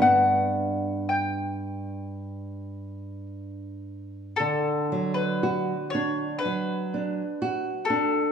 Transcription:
<<
  \new Staff \with { instrumentName = "Mandolin" } { \time 4/4 \key g \major \tempo 4 = 58 fis''4 g''2 r4 | \key d \major a'8. b'8. cis''8 b'4. a'8 | }
  \new Staff \with { instrumentName = "Nylon-string guitar" } { \time 4/4 \key g \major <g, b d'>1 | \key d \major d8 fis8 fis'8 d'8 fis8 d'8 fis'8 d'8 | }
>>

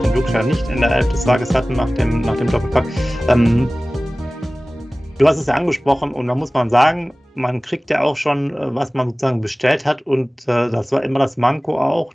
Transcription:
<<
  \new Staff \with { instrumentName = "Analog polysynth" } { \time 4/4 \key ees \mixolydian \tempo 4 = 123 c''4. bes'4 r4. | ees'8 g'4 bes'8 c''4 bes'4 | g'8 ees'4. r2 | f'8 aes'4 bes'4~ bes'16 aes'8. f'8~ |
f'2. r4 | }
  \new Staff \with { instrumentName = "Analog polysynth" } { \time 4/4 \key ees \mixolydian r8 <des' f' bes' c''>8 r8 <des' f' bes' c''>16 r8. <des' f' bes' c''>16 <des' f' bes' c''>8. <des' f' bes' c''>8 | r8 <bes ees' bes'>8 r8 <bes ees' g' bes'>16 r8. <bes ees' g' bes'>16 <bes ees' g' bes'>8. <bes ees' g' bes'>8 | r8 <bes ees' g' bes'>8 r8 <bes ees' g' bes'>16 r8. <bes ees' g' bes'>16 <bes ees' g' bes'>8. <bes ees' g' bes'>8 | r8 <des' ees' f' aes'>8 r8 <des' ees' f' aes'>16 r8. <des' ees' f' aes'>16 <des' ees' f'>8. <des' ees' f' aes'>8 |
r8 <des' ees' f' aes'>8 r8 <des' ees' f' aes'>16 r8. <des' ees' f' aes'>16 <des' ees' f' aes'>8. <des' ees' f' aes'>8 | }
  \new Staff \with { instrumentName = "String machine" } { \time 4/4 \key ees \mixolydian << { <bes des' f'>1 | <g bes g'>1~ | <g bes g'>1 | <aes des' f'>1~ |
<aes des' f'>1 | } \\ { des1 | ees1~ | ees1~ | ees1~ |
ees1 | } >> }
  \new Staff \with { instrumentName = "Analog synth bass" } { \clef bass \time 4/4 \key ees \mixolydian bes,,8 bes,,8 bes,,8 bes,,8 bes,,8 bes,8 bes,,8 bes,,8 | ees,8 ees,8 ees,8 ees,8 ees,8 ees,8 ees,8 ees,8 | ees,8 ees,8 ees,8 ees,8 ees,8 ees,8 ees,8 ees,8 | des,8 des,8 des,8 des,8 des,8 des,8 des,8 des,8 |
des,8 des,8 des,8 des,8 des,8 aes,,8 des,8 des,8 | }
  \new DrumStaff \with { instrumentName = "Drums" } \drummode { \time 4/4 <hh bd>16 hh16 hh16 hh16 <hh bd sn>16 hh16 hh16 <hh bd>16 <hh bd>16 hh16 hh16 hh16 <hh bd sn>16 hh16 hh16 hh16 | <hh bd>16 hh16 hh16 hh16 <hh bd sn>16 hh16 hh16 hh16 <hh bd>16 hh16 hh16 hh16 <hh bd sn>16 hh16 hh16 hh16 | <hh bd>16 hh16 hh16 hh16 <hh bd sn>16 hh16 hh16 <hh bd>16 <hh bd>16 hh16 hh16 hh16 <hh bd sn>16 hh16 hh16 hh16 | <hh bd>16 hh16 hh16 hh16 <hh bd sn>16 hh16 hh16 hh16 <hh bd>16 hh16 hh16 hh16 <hh bd sn>16 hh16 hh16 hh16 |
<hh bd>16 hh16 hh16 hh16 <hh bd sn>16 hh16 hh16 <hh bd>16 <hh bd>16 hh16 hh16 hh16 <hh bd sn>16 hh16 hh16 hh16 | }
>>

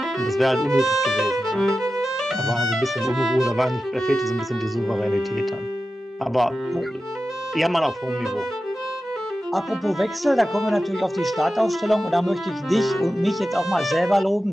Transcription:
\new Staff \with { instrumentName = "Viola" } { \time 6/8 \key g \major \tempo 4. = 78 << { e'16 fis'16 g'16 g'16 a'16 b'16 c''8 d''16 c''16 b'16 a'16 | g16 a'16 b'16 b'16 c''16 d''16 fis''8 fis''16 e''16 d''16 c''16 | e'8 c''16 b'16 a'16 g'16 fis'8. e'16 fis'8 | g'2~ g'8 r8 |
\key c \major c16 f'16 g'16 g'16 a'16 b'16 c''8 a'16 b'16 c''16 b'16 | b16 c''16 b'16 a'16 g'16 c''8 b'16 a'16 g'16 f'16 e'16 | c'16 d'16 e'16 e'16 f'16 g'16 a'8 f'16 g'16 a'16 g'16 | b'16 a'16 aes'16 f'16 e'16 a'8 g'16 f'16 e'16 d'16 c'16 |
\key c \lydian c16 fis'16 g'16 g'16 a'16 b'16 c''8 d''16 c''16 b'16 a'16 | } \\ { r2. | r2. | r2. | g4. r4. |
r2. | r2. | r2. | r2. |
r2. | } >> }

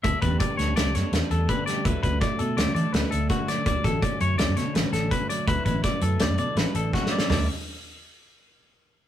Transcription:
<<
  \new Staff \with { instrumentName = "Clean electric guitar" } { \time 5/4 \key d \major \tempo 4 = 166 e''8 b'8 d''8 cis''8 d''8 cis''8 b'8 a'8 b'8 d''8 | b'8 b'8 d''8 a'8 d''8 d''8 b'8 a'8 fis'8 d''8 | d''8 a'8 d''8 cis''8 d''8 cis''8 b'8 a'8 b'8 d''8 | b'8 b'8 d''8 a'8 d''8 d''8 b'8 a'8 fis'8 d''8 |
d''8 r1 r8 | }
  \new Staff \with { instrumentName = "Clean electric guitar" } { \clef bass \time 5/4 \key d \major << { d'8 g8 b8 d'4. b4 d'8 g8 | <d fis a fis'>8 fis8 a8 fis'4. a4 fis'8 fis8 | fis'8 fis8 cis'8 fis'4. cis'4 fis'8 fis8 | e'8 fis8 b8 e'4. b4 e'8 fis8 |
<d fis b e'>8 r1 r8 | } \\ { d,2 d,8 d4 d8 d,4 | d,2 d,8 d4 d8 d,4 | d,2 a,8 d4 d8 d,4 | d,2 a,8 d4 d8 d,4 |
d,8 r1 r8 | } >> }
  \new Staff \with { instrumentName = "Fingered electric bass" } { \clef bass \time 5/4 \key d \major d,16 r16 e,8 r8 d,8 d,16 cis,16 fis,16 r16 e,16 r16 e,8 r4 | d,16 r16 d,8 r8 b,8 d,16 cis16 e16 r16 d,16 r16 d,8 r4 | d,16 r16 a,,8 r8 fis,8 d,16 fis,16 b,16 r16 a,,16 r16 a,,8 r4 | d,16 r16 a,,8 r8 fis,8 d,16 fis,16 b,16 r16 a,,16 r16 a,,8 r4 |
d,8 r1 r8 | }
  \new DrumStaff \with { instrumentName = "Drums" } \drummode { \time 5/4 <hh bd>8 <hh bd>8 <hh bd>8 <hh sn>8 <hh sn>8 <hh sn>8 <hh sn>8 hh8 <hh bd>8 <hh sn>8 | <hh bd>8 <hh bd>8 <hh bd sn>8 hh8 <hh sn>8 hh8 <hh sn>8 hh8 <hh bd sn>8 <hh sn>8 | <hh bd>8 <hh bd>8 <hh bd>8 hh8 <hh sn>8 <hh sn>8 <hh sn>8 <hh sn>8 <hh bd>8 hh8 | <hh bd>8 <hh bd>8 <hh bd sn>8 hh8 <hh sn>8 hh8 <hh sn>8 hh8 \tuplet 3/2 { <bd sn>8 sn8 sn8 } |
<hho sn tomfh>4 r4 r4 r4 r4 | }
>>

